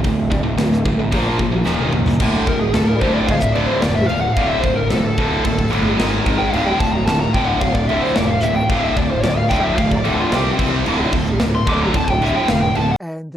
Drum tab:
CC |----------------|x-x-x-x-x-x-x-x-|x-x-x-x-x-x-x-x-|x-x-x-x-x-x-x-x-|
HH |o---o---o-------|----------------|----------------|----------------|
SD |----o-------o---|----o-------o---|----o-------o---|----o-------o---|
T1 |-------------o--|----------------|----------------|----------------|
T2 |--------------o-|----------------|----------------|----------------|
FT |---------------o|----------------|----------------|----------------|
BD |o-o---o-o-o-----|o-o---o-oo------|o-o---o-oo----o-|--o---o-oo------|

CC |x-x-x-x-x-x-x-x-|x-x-x-x-x-x-x-x-|
HH |----------------|----------------|
SD |----o-------o---|----o-------o---|
T1 |----------------|----------------|
T2 |----------------|----------------|
FT |----------------|----------------|
BD |o-o---o-oo----o-|--o---o-oo------|